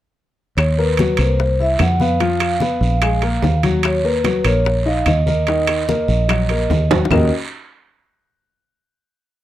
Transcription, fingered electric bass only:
0, 0, Header, 1, 2, 480
1, 0, Start_track
1, 0, Key_signature, -6, "minor"
1, 0, Tempo, 408719
1, 686, Time_signature, 4, 2, 24, 8
1, 11080, End_track
2, 0, Start_track
2, 0, Title_t, "Fingered electric bass"
2, 0, Program_c, 0, 33
2, 671, Note_on_c, 0, 39, 82
2, 1349, Note_off_c, 0, 39, 0
2, 1391, Note_on_c, 0, 36, 98
2, 2068, Note_off_c, 0, 36, 0
2, 2110, Note_on_c, 0, 41, 83
2, 3240, Note_off_c, 0, 41, 0
2, 3298, Note_on_c, 0, 34, 94
2, 3977, Note_off_c, 0, 34, 0
2, 4024, Note_on_c, 0, 39, 88
2, 5155, Note_off_c, 0, 39, 0
2, 5220, Note_on_c, 0, 34, 92
2, 5897, Note_off_c, 0, 34, 0
2, 5941, Note_on_c, 0, 39, 73
2, 7075, Note_off_c, 0, 39, 0
2, 7144, Note_on_c, 0, 34, 88
2, 7822, Note_off_c, 0, 34, 0
2, 7866, Note_on_c, 0, 39, 80
2, 8294, Note_off_c, 0, 39, 0
2, 8345, Note_on_c, 0, 39, 85
2, 8573, Note_off_c, 0, 39, 0
2, 11080, End_track
0, 0, End_of_file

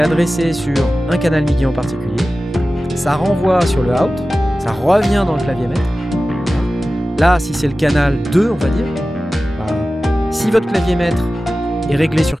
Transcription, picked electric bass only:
0, 0, Header, 1, 2, 480
1, 0, Start_track
1, 0, Tempo, 714201
1, 30, Time_signature, 4, 2, 24, 8
1, 8279, End_track
2, 0, Start_track
2, 0, Title_t, "Picked electric bass"
2, 0, Program_c, 0, 34
2, 31, Note_on_c, 0, 34, 100
2, 365, Note_off_c, 0, 34, 0
2, 392, Note_on_c, 0, 32, 85
2, 511, Note_off_c, 0, 32, 0
2, 511, Note_on_c, 0, 34, 86
2, 1203, Note_off_c, 0, 34, 0
2, 1229, Note_on_c, 0, 34, 82
2, 1683, Note_off_c, 0, 34, 0
2, 1711, Note_on_c, 0, 29, 86
2, 2284, Note_off_c, 0, 29, 0
2, 2308, Note_on_c, 0, 31, 87
2, 2420, Note_off_c, 0, 31, 0
2, 2429, Note_on_c, 0, 29, 95
2, 3122, Note_off_c, 0, 29, 0
2, 3148, Note_on_c, 0, 29, 87
2, 3372, Note_off_c, 0, 29, 0
2, 3389, Note_on_c, 0, 36, 89
2, 3613, Note_off_c, 0, 36, 0
2, 3628, Note_on_c, 0, 32, 82
2, 3852, Note_off_c, 0, 32, 0
2, 3870, Note_on_c, 0, 34, 100
2, 4205, Note_off_c, 0, 34, 0
2, 4228, Note_on_c, 0, 36, 88
2, 4340, Note_off_c, 0, 36, 0
2, 4349, Note_on_c, 0, 34, 91
2, 5043, Note_off_c, 0, 34, 0
2, 5067, Note_on_c, 0, 32, 84
2, 5522, Note_off_c, 0, 32, 0
2, 5549, Note_on_c, 0, 38, 84
2, 5773, Note_off_c, 0, 38, 0
2, 5787, Note_on_c, 0, 39, 97
2, 6123, Note_off_c, 0, 39, 0
2, 6150, Note_on_c, 0, 41, 75
2, 6262, Note_off_c, 0, 41, 0
2, 6267, Note_on_c, 0, 39, 94
2, 6961, Note_off_c, 0, 39, 0
2, 6990, Note_on_c, 0, 46, 89
2, 7213, Note_off_c, 0, 46, 0
2, 7228, Note_on_c, 0, 39, 98
2, 7452, Note_off_c, 0, 39, 0
2, 7468, Note_on_c, 0, 34, 93
2, 7692, Note_off_c, 0, 34, 0
2, 7709, Note_on_c, 0, 34, 104
2, 8044, Note_off_c, 0, 34, 0
2, 8068, Note_on_c, 0, 32, 87
2, 8188, Note_off_c, 0, 32, 0
2, 8188, Note_on_c, 0, 34, 94
2, 8279, Note_off_c, 0, 34, 0
2, 8279, End_track
0, 0, End_of_file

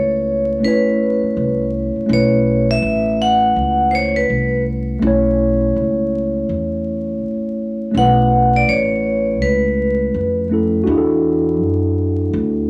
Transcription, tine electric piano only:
0, 0, Header, 1, 2, 480
1, 0, Start_track
1, 0, Key_signature, 2, "minor"
1, 0, Tempo, 731707
1, 1377, Time_signature, 4, 2, 24, 8
1, 8326, End_track
2, 0, Start_track
2, 0, Title_t, "Tine electric piano"
2, 0, Program_c, 0, 4
2, 0, Note_on_c, 0, 57, 80
2, 0, Note_on_c, 0, 61, 63
2, 0, Note_on_c, 0, 64, 72
2, 0, Note_on_c, 0, 71, 78
2, 376, Note_off_c, 0, 57, 0
2, 383, Note_off_c, 0, 61, 0
2, 391, Note_off_c, 0, 64, 0
2, 395, Note_on_c, 0, 57, 64
2, 400, Note_off_c, 0, 71, 0
2, 413, Note_on_c, 0, 61, 57
2, 428, Note_on_c, 0, 64, 63
2, 446, Note_on_c, 0, 73, 71
2, 1346, Note_off_c, 0, 57, 0
2, 1353, Note_on_c, 0, 57, 62
2, 1356, Note_off_c, 0, 61, 0
2, 1363, Note_off_c, 0, 64, 0
2, 1369, Note_on_c, 0, 61, 60
2, 1373, Note_off_c, 0, 73, 0
2, 1385, Note_on_c, 0, 64, 59
2, 1402, Note_on_c, 0, 71, 67
2, 3259, Note_off_c, 0, 57, 0
2, 3267, Note_off_c, 0, 61, 0
2, 3275, Note_off_c, 0, 64, 0
2, 3276, Note_on_c, 0, 57, 76
2, 3283, Note_off_c, 0, 71, 0
2, 3294, Note_on_c, 0, 61, 69
2, 3309, Note_on_c, 0, 64, 72
2, 3326, Note_on_c, 0, 73, 90
2, 5180, Note_off_c, 0, 57, 0
2, 5189, Note_off_c, 0, 61, 0
2, 5192, Note_on_c, 0, 57, 63
2, 5197, Note_off_c, 0, 64, 0
2, 5205, Note_off_c, 0, 73, 0
2, 5209, Note_on_c, 0, 61, 61
2, 5225, Note_on_c, 0, 64, 57
2, 5239, Note_on_c, 0, 71, 73
2, 6858, Note_off_c, 0, 57, 0
2, 6867, Note_off_c, 0, 61, 0
2, 6875, Note_off_c, 0, 64, 0
2, 6882, Note_off_c, 0, 71, 0
2, 6885, Note_on_c, 0, 57, 59
2, 6895, Note_on_c, 0, 61, 52
2, 6903, Note_on_c, 0, 64, 58
2, 6911, Note_on_c, 0, 69, 67
2, 7109, Note_on_c, 0, 66, 83
2, 7127, Note_on_c, 0, 62, 74
2, 7131, Note_off_c, 0, 57, 0
2, 7136, Note_off_c, 0, 61, 0
2, 7136, Note_off_c, 0, 64, 0
2, 7144, Note_off_c, 0, 69, 0
2, 7144, Note_on_c, 0, 64, 74
2, 7161, Note_on_c, 0, 68, 63
2, 7201, Note_off_c, 0, 68, 0
2, 7202, Note_on_c, 0, 69, 86
2, 8326, Note_off_c, 0, 62, 0
2, 8326, Note_off_c, 0, 64, 0
2, 8326, Note_off_c, 0, 66, 0
2, 8326, Note_off_c, 0, 69, 0
2, 8326, End_track
0, 0, End_of_file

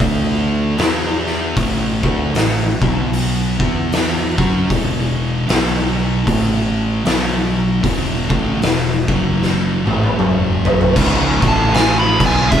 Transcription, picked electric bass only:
0, 0, Header, 1, 2, 480
1, 0, Start_track
1, 0, Tempo, 782269
1, 962, Time_signature, 4, 2, 24, 8
1, 7731, End_track
2, 0, Start_track
2, 0, Title_t, "Picked electric bass"
2, 0, Program_c, 0, 34
2, 3, Note_on_c, 0, 38, 93
2, 458, Note_off_c, 0, 38, 0
2, 481, Note_on_c, 0, 40, 98
2, 938, Note_off_c, 0, 40, 0
2, 966, Note_on_c, 0, 33, 91
2, 1229, Note_off_c, 0, 33, 0
2, 1248, Note_on_c, 0, 38, 93
2, 1430, Note_off_c, 0, 38, 0
2, 1448, Note_on_c, 0, 33, 80
2, 1710, Note_off_c, 0, 33, 0
2, 1733, Note_on_c, 0, 35, 91
2, 2186, Note_off_c, 0, 35, 0
2, 2211, Note_on_c, 0, 40, 101
2, 2665, Note_off_c, 0, 40, 0
2, 2690, Note_on_c, 0, 42, 99
2, 2871, Note_off_c, 0, 42, 0
2, 2888, Note_on_c, 0, 28, 91
2, 3341, Note_off_c, 0, 28, 0
2, 3367, Note_on_c, 0, 35, 99
2, 3821, Note_off_c, 0, 35, 0
2, 3852, Note_on_c, 0, 33, 98
2, 4303, Note_off_c, 0, 33, 0
2, 4327, Note_on_c, 0, 35, 95
2, 4780, Note_off_c, 0, 35, 0
2, 4812, Note_on_c, 0, 28, 99
2, 5072, Note_off_c, 0, 28, 0
2, 5094, Note_on_c, 0, 33, 88
2, 5272, Note_off_c, 0, 33, 0
2, 5291, Note_on_c, 0, 28, 80
2, 5551, Note_off_c, 0, 28, 0
2, 5575, Note_on_c, 0, 30, 96
2, 6025, Note_off_c, 0, 30, 0
2, 6051, Note_on_c, 0, 33, 93
2, 6229, Note_off_c, 0, 33, 0
2, 6246, Note_on_c, 0, 30, 90
2, 6698, Note_off_c, 0, 30, 0
2, 6729, Note_on_c, 0, 25, 105
2, 6988, Note_off_c, 0, 25, 0
2, 7012, Note_on_c, 0, 33, 97
2, 7462, Note_off_c, 0, 33, 0
2, 7489, Note_on_c, 0, 35, 101
2, 7667, Note_off_c, 0, 35, 0
2, 7684, Note_on_c, 0, 25, 106
2, 7731, Note_off_c, 0, 25, 0
2, 7731, End_track
0, 0, End_of_file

